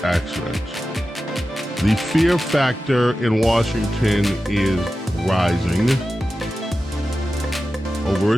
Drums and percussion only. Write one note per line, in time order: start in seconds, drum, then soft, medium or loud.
0.14 kick medium
0.14 clap medium
0.14 closed hi-hat medium
0.34 clap medium
0.34 closed hi-hat medium
0.55 kick loud
0.55 clap medium
0.55 closed hi-hat medium
0.75 clap medium
0.75 closed hi-hat medium
0.79 closed hi-hat medium
0.82 closed hi-hat medium
0.96 kick loud
0.96 clap medium
0.96 closed hi-hat medium
1.17 clap medium
1.17 closed hi-hat medium
1.37 kick loud
1.37 clap medium
1.37 closed hi-hat medium
1.58 clap medium
1.58 closed hi-hat soft
1.63 closed hi-hat medium
1.78 kick loud
1.78 clap loud
1.78 closed hi-hat medium
1.89 clap medium
1.99 clap medium
1.99 closed hi-hat medium
2.10 clap medium
2.19 kick loud
2.19 clap loud
2.19 closed hi-hat medium
2.30 clap medium
2.40 clap loud
2.40 closed hi-hat medium
2.44 closed hi-hat medium
2.47 clap medium
2.47 closed hi-hat medium
3.43 kick loud
3.43 closed hi-hat medium
3.43 crash loud
3.63 closed hi-hat medium
3.84 closed hi-hat medium
4.04 closed hi-hat medium
4.08 closed hi-hat medium
4.11 closed hi-hat medium
4.15 cross-stick medium
4.25 clap loud
4.25 closed hi-hat medium
4.25 crash soft
4.46 cross-stick medium
4.46 closed hi-hat medium
4.66 closed hi-hat medium
4.87 cross-stick medium
4.87 closed hi-hat medium
4.92 closed hi-hat medium
5.07 kick loud
5.07 closed hi-hat medium
5.07 crash soft
5.28 closed hi-hat medium
5.48 closed hi-hat medium
5.69 closed hi-hat medium
5.72 closed hi-hat medium
5.76 closed hi-hat medium
5.80 cross-stick medium
5.89 clap loud
5.89 closed hi-hat medium
5.89 crash soft
6.10 closed hi-hat medium
6.21 kick loud
6.30 closed hi-hat medium
6.41 cross-stick medium
6.41 clap soft
6.51 closed hi-hat soft
6.56 closed hi-hat medium
6.72 kick loud
6.72 closed hi-hat medium
6.72 crash soft
6.92 closed hi-hat medium
7.13 closed hi-hat medium
7.33 closed hi-hat medium
7.37 closed hi-hat medium
7.40 cross-stick medium
7.40 closed hi-hat medium
7.54 clap loud
7.54 closed hi-hat medium
7.54 crash soft
7.74 cross-stick medium
7.74 closed hi-hat medium
7.95 closed hi-hat medium
8.15 cross-stick medium
8.15 closed hi-hat soft
8.21 closed hi-hat medium